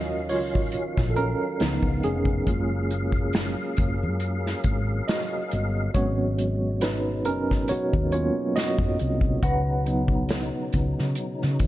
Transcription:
Already playing: fretless electric bass D#2, tonewheel organ D#3 F#3 C#4 F5, tine electric piano F#3 C#4 F4 F#4 A#4 D#5 F5
0.29 fretless electric bass C#2, tine electric piano F4 C#5, open hi-hat
0.55 kick
0.72 muted fretless electric bass stroke, closed hi-hat
0.97 fretless electric bass A#1, kick, snare
1.10 tine electric piano A4
1.16 tine electric piano C#4 A#4, closed hi-hat
1.60 fretless electric bass C#2, tonewheel organ C#3 G#3 B3, tine electric piano F3 B3 D#4, snare, closed hi-hat
1.83 fretless electric bass C#2, kick
2.03 fretless electric bass F1, tine electric piano C#4 G#4, closed hi-hat
2.25 kick
2.46 fretless electric bass F#1, tonewheel organ F#3 G#4 A#4 F5, tine electric piano G#3 A#3 F4, kick, closed hi-hat
2.91 closed hi-hat
3.12 kick
3.33 snare, closed hi-hat
3.77 fretless electric bass F#1, kick, closed hi-hat
4.03 fretless electric bass F#2
4.20 closed hi-hat
4.46 snare
4.64 fretless electric bass G#1, kick, closed hi-hat
5.08 tine electric piano F#4 D#5, snare, closed hi-hat
5.51 fretless electric bass G1, closed hi-hat
5.94 fretless electric bass G#1, tonewheel organ B2 F#3 G#3, tine electric piano F#3 G#3 B3 C#4 F#4 C#5, kick, closed hi-hat
6.38 closed hi-hat
6.81 tine electric piano D#4 B4, snare, closed hi-hat
7.25 fretless electric bass F#1, tine electric piano C#4 A#4, closed hi-hat
7.51 kick, snare
7.68 tine electric piano F#4 C#5, muted fretless electric bass stroke, closed hi-hat
7.93 fretless electric bass D#2, kick
8.12 tine electric piano F#3 A#3 B3 C#4 F4 C#5, closed hi-hat
8.56 tine electric piano F#4 D#5, snare, closed hi-hat
8.79 fretless electric bass F#2, kick
8.99 fretless electric bass C2, closed hi-hat
9.21 kick
9.42 fretless electric bass C#2, tonewheel organ C#3 F#3 D#4, tine electric piano B4 F#5, kick, closed hi-hat
9.86 tine electric piano F#3 B3 D#4, closed hi-hat
10.08 kick
10.29 snare, closed hi-hat
10.73 fretless electric bass C#2, kick, closed hi-hat
10.99 fretless electric bass C#3, snare
11.15 closed hi-hat
11.42 fretless electric bass C#3, snare
11.59 fretless electric bass D#2, kick, closed hi-hat

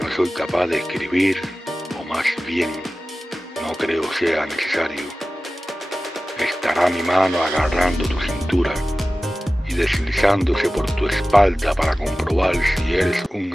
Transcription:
Already playing: string section A#4 A#5, riser
0.02 kick, snare, closed hi-hat
0.25 open hi-hat
0.38 closed hi-hat
0.49 kick, snare, closed hi-hat
0.72 grand piano D#3 D#4 G4 A#4 D5, open hi-hat
0.85 closed hi-hat
0.96 kick, snare, closed hi-hat
1.20 open hi-hat
1.32 closed hi-hat
1.43 kick, snare, closed hi-hat
1.67 grand piano D#3 D#4 G4 A#4 D5, open hi-hat
1.80 closed hi-hat
1.85 closed hi-hat
1.91 kick, snare, closed hi-hat
2.14 open hi-hat
2.27 closed hi-hat
2.38 kick, snare, closed hi-hat
2.62 grand piano D#3 D#4 G4 A#4 D5, open hi-hat
2.74 closed hi-hat
2.85 kick, snare, closed hi-hat
3.09 open hi-hat
3.21 closed hi-hat
3.32 kick, snare, closed hi-hat
3.56 grand piano D#3 D#4 G4 A#4 D5, open hi-hat
3.69 closed hi-hat
3.74 closed hi-hat
3.80 grand piano D#3 D#4 G4 A#4 D5, kick, snare, closed hi-hat
4.03 snare, open hi-hat
4.16 closed hi-hat
4.27 grand piano D#3 D#4 G4 A#4 D5, kick, snare, closed hi-hat
4.50 snare, open hi-hat
4.63 closed hi-hat
4.74 grand piano D#3 D#4 G4 A#4 D5, kick, snare, closed hi-hat
4.98 snare, open hi-hat
5.10 closed hi-hat
5.21 grand piano D#3 D#4 G4 A#4 D5, kick, snare, closed hi-hat
5.45 snare, open hi-hat
5.58 closed hi-hat
5.63 closed hi-hat
5.68 grand piano D#3 D#4 G4 A#4 D5, kick, snare, closed hi-hat
5.81 snare
5.92 grand piano D#3 D#4 G4 A#4 D5, snare, open hi-hat
6.05 snare, closed hi-hat
6.16 grand piano D#3 D#4 G4 A#4 D5, kick, snare, closed hi-hat
6.28 snare
6.39 grand piano D#3 D#4 G4 A#4 D5, snare, open hi-hat
6.52 snare, closed hi-hat
6.63 grand piano D#3 D#4 G4 A#4 D5, kick, snare, closed hi-hat, reverse cymbal
6.69 snare
6.75 snare
6.81 snare
6.87 grand piano D#3 D#4 G4 A#4 D5, snare, open hi-hat
6.93 snare
6.99 snare, closed hi-hat
7.05 snare
7.10 grand piano D#3 D#4 G4 A#4 D5, snare
7.23 snare
7.34 grand piano D#3 D#4 G4 A#4 D5, snare
7.47 snare
7.58 fm bass D#1, grand piano D#3 D#4 G4 A#4 D5, kick, closed hi-hat, crash, downlifter, shaker
7.81 open hi-hat, shaker
7.94 closed hi-hat, shaker
8.05 kick, clap, closed hi-hat, shaker
8.28 fm bass A#1, grand piano D#3 D#4 G4 A#4 D5, open hi-hat, shaker
8.41 fm bass D#2, closed hi-hat, shaker
8.52 kick, closed hi-hat, shaker
8.65 grand piano D#3 D#4 G4 A#4 D5
8.76 fm bass D#1, grand piano D#3 D#4 G4 A#4 D#5, open hi-hat, shaker
8.88 closed hi-hat, shaker
8.99 grand piano G#3 D#4 G4 A#4 D#5, kick, clap, closed hi-hat, shaker
9.23 fm bass G#2, grand piano G#3 G4 G#4 A#4 C5, open hi-hat, shaker
9.36 closed hi-hat, shaker
9.41 closed hi-hat
9.47 kick, closed hi-hat, shaker
9.59 fm bass G#1
9.70 open hi-hat, shaker
9.83 closed hi-hat, shaker
9.94 kick, clap, closed hi-hat, shaker
10.17 fm bass D#1, grand piano G#3 G4 G#4 A#4 C5, open hi-hat, shaker
10.30 fm bass G#2, closed hi-hat, shaker
10.41 kick, closed hi-hat, shaker
10.54 grand piano G#3 G4 G#4 A#4 C5
10.65 grand piano G#3 G4 G#4 A#4 D#5, open hi-hat, shaker
10.77 fm bass G#1, closed hi-hat, shaker
10.88 grand piano G#3 G4 G#4 A#4 D#5, kick, clap, closed hi-hat, shaker
11.12 grand piano D#3 G4 G#4 A#4 C5, open hi-hat, shaker
11.24 closed hi-hat, shaker
11.30 closed hi-hat
11.36 fm bass D#1, kick, closed hi-hat, shaker
11.59 open hi-hat, shaker
11.72 closed hi-hat, shaker
11.83 kick, clap, closed hi-hat, shaker
12.06 fm bass A#1, grand piano D#3 D#4 G4 A#4 D5, open hi-hat, shaker
12.19 fm bass D#2, closed hi-hat, shaker
12.30 kick, closed hi-hat, shaker
12.43 grand piano D#3 D#4 G4 A#4 D5
12.54 fm bass D#1, grand piano D#3 D#4 G4 A#4 D#5, open hi-hat, shaker
12.66 closed hi-hat, shaker
12.77 grand piano F3 D#4 G4 A#4 D#5, kick, clap, closed hi-hat, shaker
13.01 fm bass F2, grand piano F3 F4 G4 G#4 D#5, open hi-hat, shaker
13.13 closed hi-hat, shaker
13.19 closed hi-hat

